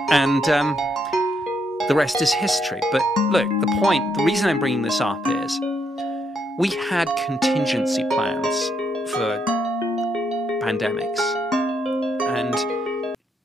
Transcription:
0.00 1.08 C#4 medium
0.00 0.30 F5 medium
0.08 0.64 G#4 medium
0.08 0.26 A#5 loud
0.26 0.43 C6 loud
0.43 0.98 C#5 medium
0.43 0.61 G#5 loud
0.61 0.78 A#5 medium
0.78 1.12 F5 medium
0.78 0.95 G#5 medium
0.96 1.13 C6 loud
1.13 3.13 F#4 medium
1.13 1.78 A#5 loud
1.46 2.01 A#4 medium
1.80 2.35 D#5 medium
1.80 2.13 G#5 loud
2.15 2.69 A#4 medium
2.15 2.32 F#5 loud
2.32 2.49 G#5 loud
2.48 3.03 D#5 medium
2.48 2.82 F#5 loud
2.82 3.17 A#4 medium
2.82 3.00 G#5 loud
2.99 3.17 A#5 loud
3.16 5.21 G#3 loud
3.16 3.65 C6 loud
3.51 4.05 D#4 medium
3.68 3.85 G#5 loud
3.84 4.40 D#5 medium
3.84 4.17 A#5 loud
4.19 4.75 G#4 medium
4.19 4.86 G#5 loud
4.54 5.11 D#4 medium
4.89 5.25 D#5 medium
4.89 5.24 C6 medium
5.25 7.38 C#4 medium
5.25 6.31 C#6 loud
5.62 6.21 C#5 soft
5.98 6.56 F5 medium
6.36 6.93 G#5 medium
6.72 7.28 G#4 medium
7.07 7.40 F5 medium
7.07 7.40 C#6 medium
7.42 9.43 C4 medium
7.42 7.75 C5 medium
7.42 8.07 G#5 loud
7.59 7.86 D#5 medium
7.77 8.04 C5 medium
7.94 8.21 D#5 medium
8.11 8.38 G#4 medium
8.11 8.43 C#5 medium
8.11 8.43 A#5 loud
8.26 8.44 D#5 medium
8.44 8.71 G#4 medium
8.44 8.94 D#5 medium
8.44 9.09 C6 loud
8.61 8.78 A#4 medium
8.79 9.06 G#4 medium
8.95 9.22 D#5 medium
9.13 9.40 G#4 medium
9.13 9.45 F#5 medium
9.13 9.45 D#6 loud
9.30 9.47 D#5 medium
9.47 11.47 A#3 medium
9.47 9.64 F5 medium
9.47 10.79 C#6 loud
9.65 9.91 F5 medium
9.82 10.08 F4 medium
9.98 10.25 F5 medium
10.15 10.42 G#4 medium
10.31 10.58 F5 medium
10.49 10.76 G#4 medium
10.67 10.83 A#4 medium
10.84 11.10 G#4 medium
11.01 11.27 F5 medium
11.18 11.45 G#4 medium
11.18 11.50 G#5 medium
11.18 11.50 F6 loud
11.35 11.52 F5 medium
11.52 13.15 C4 medium
11.52 11.68 D#5 medium
11.52 12.17 C6 loud
11.69 11.95 D#5 medium
11.86 12.12 C5 medium
12.03 12.29 D#5 medium
12.20 12.46 G#4 medium
12.20 12.52 F5 medium
12.20 12.52 C#6 loud
12.36 12.63 D#5 medium
12.53 12.80 G#4 medium
12.53 13.15 G#5 medium
12.53 13.15 D#6 loud
12.70 12.86 A#4 medium
12.86 13.13 G#4 medium
13.03 13.15 D#5 medium

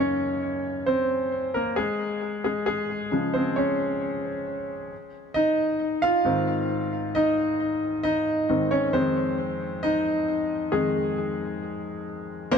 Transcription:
0.00 0.13 F#2 soft
0.00 0.13 C#3 soft
0.00 0.13 A#3 soft
0.00 1.80 C#4 medium
0.00 1.80 D#4 medium
0.00 1.80 C#5 medium
0.00 1.79 D#5 medium
0.86 1.51 C4 medium
0.86 1.51 C5 medium
1.54 1.77 A#3 medium
1.54 1.78 A#4 medium
1.76 2.41 G#3 medium
1.76 2.40 G#4 medium
2.44 2.66 G#3 medium
2.44 2.65 G#4 medium
2.66 3.11 G#3 medium
2.66 3.36 G#4 medium
3.12 3.71 C#3 soft
3.12 3.72 F3 soft
3.12 3.72 G#3 soft
3.34 3.56 C4 medium
3.34 3.57 C5 medium
3.56 4.88 C#4 medium
3.56 4.87 C#5 medium
5.34 5.99 D#4 medium
5.34 5.98 D#5 medium
6.02 7.11 F4 medium
6.02 7.18 F5 medium
6.25 6.85 G#2 soft
6.25 6.85 D#3 soft
6.25 6.85 C4 medium
7.15 8.01 D#4 medium
7.15 8.02 D#5 medium
8.03 8.68 D#4 medium
8.03 8.73 D#5 medium
8.49 8.90 G#2 soft
8.49 8.90 D#3 soft
8.49 8.91 C4 soft
8.71 8.93 C#4 medium
8.71 8.95 C#5 medium
8.93 9.53 F2 medium
8.93 9.53 D#3 soft
8.93 9.54 G#3 medium
8.93 9.80 C4 medium
8.93 9.86 C5 medium
9.83 10.70 D#4 medium
9.83 10.76 D#5 medium
10.72 11.14 F2 soft
10.72 11.14 D#3 soft
10.72 12.04 G#3 medium
10.72 12.03 G#4 medium
12.51 12.58 A#1 medium
12.51 12.58 A#2 medium
12.51 12.58 A#3 loud
12.51 12.58 C#4 medium
12.51 12.58 C5 loud

